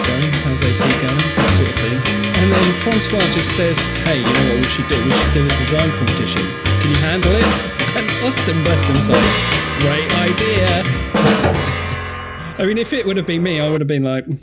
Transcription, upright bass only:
X:1
M:4/4
L:1/8
Q:"Swing" 1/4=209
K:Fm
V:1 name="Upright bass" clef=bass
F,,2 E,,2 G,, z E,,2 | =E,,2 ^F,, z =B,,2 ^G,,2 | _G,,2 F,,2 B,,,2 (3D,, B,,, _G,,, | =B,,,2 _B,,,2 =B,,,2 D,,2 |
E,,2 F,, z =D,,2 E,,2 | G,,2 F,,2 C,, z G,,2 | F,, z E,,2 C,,2 B,,, z | =A,,,2 G,,,2 _G,,,2 _A,,,2 |
B,,,2 E,,2 F,,2 A,,2 | G,,2 F,,2 C,, z D,,2 | F,,,8- | F,,,8 |]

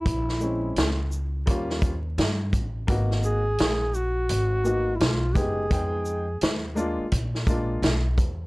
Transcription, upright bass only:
X:1
M:4/4
L:1/16
Q:"Swing 16ths" 1/4=85
K:Abdor
V:1 name="Upright bass" clef=bass
B,,,4 D,,4 E,,4 =G,,2 =A,,,2 | A,,,4 B,,,4 A,,,4 C,,2 G,,,2 | F,,4 E,,3 z B,,,4 C,,2 _F,,2 |]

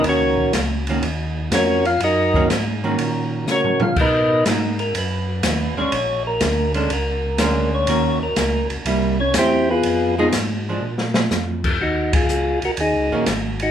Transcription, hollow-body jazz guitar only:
X:1
M:4/4
L:1/8
Q:"Swing" 1/4=122
K:Bbphr
V:1 name="Hollow-body jazz guitar"
[E,B,DG]2 z [E,B,DG] z4 | z [E,B,DG] z [E,B,DG]3 z2 | z2 [^A,^D^F] z4 [_A,_D=D] | z3 [A,^C=D] z2 [A,CD]2 |
[E,B,DG] z3 [=G,B,=E] z3 | z [F,CEA] z [F,A,=D] z4 | z4 z [E,B,DG] z2 |]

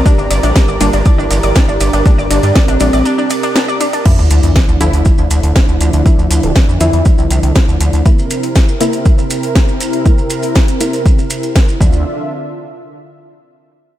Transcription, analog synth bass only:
X:1
M:4/4
L:1/16
Q:1/4=120
K:Dm
V:1 name="Analog synth bass" clef=bass
z G,,, G,,, A,,, z G,,, G,,, G,,, z G,,, G,,, G,,, z G,,, G,,, G,,, | z G,,, G,,, G,, z A,,, A,,, A,,, z8 | z D,, D,, E,, z D,, D,, D,, z D,, D,, D,, z D,, D,, D,, | z D,, D,, D,,, z E,, E,, E,, z C,, C,, C,, z D,, D,, D,, |
z16 | z12 z2 D,,2 | z16 |]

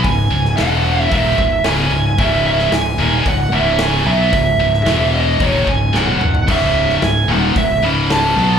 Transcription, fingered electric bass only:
X:1
M:4/4
L:1/8
Q:1/4=112
K:C#m
V:1 name="Fingered electric bass" clef=bass
C,,, C,,, E,,,2 D,,, C,,, C,,, C,,, | C,,,2 C,,, D,,, C,,, C,,,2 B,,, | C,,, C,,, E,,,2 D,,, C,,, C,,, C,,, | C,,,2 C,,, D,,, C,,, C,,,2 B,,, |]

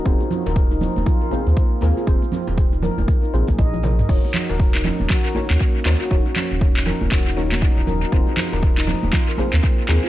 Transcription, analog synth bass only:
X:1
M:4/4
L:1/16
Q:"Swing 16ths" 1/4=119
K:Fphr
V:1 name="Analog synth bass" clef=bass
E,,, z2 E,,,3 z E,,, z3 E,, z2 E,, z | E,,, z2 E,,,3 z E,,, z2 B,,, B,,,4 z | E,,, z2 E,,,3 z E,,, z3 E,, z2 E,, z | E,,, z2 E,,,3 z E,,, E,,,4 z E,,, E,,, z |
E,,, z2 E,,,3 z E,,, z3 E,, z2 E,, z |]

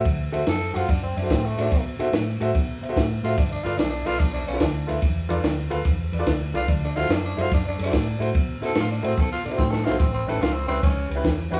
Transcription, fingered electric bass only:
X:1
M:4/4
L:1/8
Q:"Swing" 1/4=145
K:Dmix
V:1 name="Fingered electric bass" clef=bass
D,, D,, F,, F,, F,, F,, A,, A,, | B,, B,, A,, A,, B,, B,, A,, A,, | G,,, G,,, B,,, B,,, B,,, B,,, D,, D,, | E,, E,, D,, D,, E,, E,, D,, C,, |
D,, D,, F,, F,, F,, F,, A,, A,, | B,, B,, A,, A,, B,, B,, A,, B,,, | A,,, A,,, ^C,, C,, C,, C,, E,, E,, |]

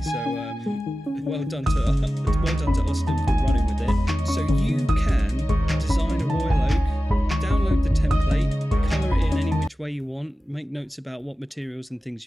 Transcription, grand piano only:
X:1
M:4/4
L:1/8
Q:1/4=149
K:C#m
V:1 name="Grand piano"
z8 | d'3 c'2 b2 a | g3 b c' c'3 | d'3 c'2 b2 a |
g3 b c' c'3 | d'3 c'2 b2 a |]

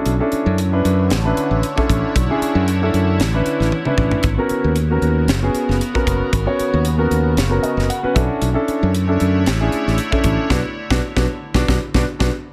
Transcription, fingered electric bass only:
X:1
M:4/4
L:1/16
Q:"Swing 16ths" 1/4=115
K:Blyd
V:1 name="Fingered electric bass" clef=bass
B,,, z2 F,,3 F,,2 =A,,,2 z A,,, z2 A,,, z | B,,, z2 F,,3 F,,2 =A,,,2 z A,,, z2 A,,, z | G,,, z2 D,,3 D,,2 F,,,2 z F,,, z2 F,,, z | G,,, z2 D,,3 D,,2 F,,,2 z F,,, z2 B,,, z |
B,,, z2 F,,3 F,,2 =A,,,2 z A,,, z2 A,,, z | B,,, z2 B,,, z B,,, z2 B,,, B,,, z B,,, z B,,, z2 |]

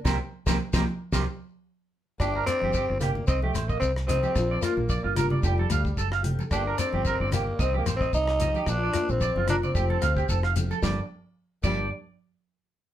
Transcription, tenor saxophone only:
X:1
M:4/4
L:1/16
Q:"Swing 16ths" 1/4=111
K:Gm
V:1 name="Tenor saxophone"
z16 | D2 C4 B,2 C A,2 B, C2 C2- | C2 B,4 G,8 z2 | D2 C4 B,2 (3C2 B,2 C2 E4 |
D3 C3 D C6- C z2 | G, z4 z G,2 z8 |]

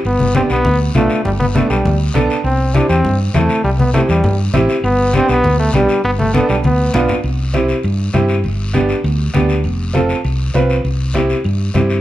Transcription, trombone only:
X:1
M:4/4
L:1/16
Q:1/4=200
K:C
V:1 name="Trombone"
B,4 C2 B,4 z2 A,4 | G,2 B,2 A,2 G,4 z6 | C4 D2 C4 z2 A,4 | G,2 B,2 A,2 G,4 z6 |
B,4 C2 B,4 A,2 G,4 | B,2 A,2 B,2 G,2 B,4 B,3 z | z16 | z16 |
z16 | z16 |]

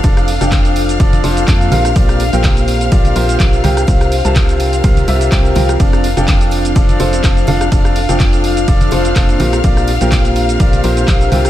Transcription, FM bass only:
X:1
M:4/4
L:1/16
Q:"Swing 16ths" 1/4=125
K:F
V:1 name="FM bass" clef=bass
F,,,3 F,,,4- F,,, F,,,2 F,,,2 F,,2 B,,,2 | B,,,3 B,,,4- B,,, B,,,2 B,,,2 B,,,2 C,,2 | C,,3 C,,4- C,, C,,2 C,,2 C,,2 C,,2 | F,,,3 F,,,4- F,,, F,,,2 F,,,2 F,,,2 F,,,2 |
F,,,3 F,,,4- F,,, F,,,2 F,,,2 F,,,2 B,,,2 | B,,,3 B,,,4- B,,, B,,,2 B,,,2 B,,,2 C,,2 |]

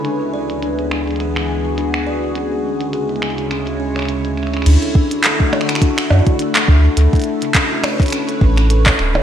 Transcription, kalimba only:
X:1
M:4/4
L:1/16
Q:"Swing 16ths" 1/4=104
K:Dlyd
V:1 name="Kalimba"
D F d z D G D D G E z D, D F d z | C G C C G E z C, C F C c C C C C | D A D D A E z D, D F d z D A D D | A E z C, C F c z C A C C A E z C, |]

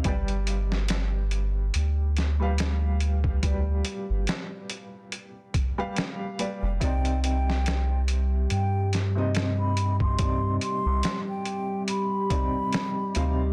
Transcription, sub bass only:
X:1
M:4/4
L:1/16
Q:"Swing 16ths" 1/4=71
K:Cm
V:1 name="Sub bass" clef=bass
G,,,8 D,,8- | D,,2 z G,,, z8 z3 F,,, | C,,8 G,,8- | G,,2 z C,, z8 z2 D,,2 |]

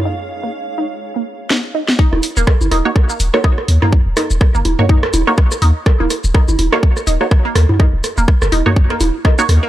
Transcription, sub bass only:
X:1
M:4/4
L:1/16
Q:"Swing 16ths" 1/4=124
K:Ebm
V:1 name="Sub bass" clef=bass
z16 | z E,,, z E,,, z G,,, E,,, z3 E,,, z3 E,, z | z E,,, z E,,, z G,,, E,,, z3 E,,, z3 E,, z | z E,,, z E,,, z G,,, E,,, z3 E,,, z3 E,, z |
z E,,, z E,,, z G,,, E,,, z3 E,,, z3 E,, z |]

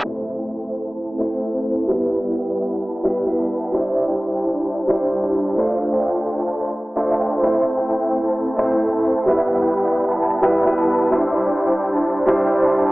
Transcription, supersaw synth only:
X:1
M:4/4
L:1/16
Q:1/4=130
K:Am
V:1 name="Supersaw synth"
[A,CEc]3 [A,CEcg]4 [A,CEca]3 [A,CEcg]3 [A,CEca]3 | [G,B,EBe]3 [G,B,EBg]4 [G,B,EBa]3 [G,B,EBg]3 [G,B,EBa]3 | [G,DEce]3 [G,DEcg]4 [G,DEca]3 [G,DEcg]3 [G,DEca]3 | [A,DFcf]3 [A,DFcg]4 [A,DFca]3 z2 [A,DFce]2 [A,DFcg]2 |
[A,CEce]3 [A,CEcg]4 [A,CEca]3 [A,CEcg]3 [A,CEca]3 | [G,B,EBe]3 [G,B,EBg]4 [G,B,EBa]3 [G,B,EBg]3 [G,B,EBa]3 | [G,DEce]3 [G,DEcg]4 [G,DEca]3 [G,DEcg]3 [G,DEca]3 |]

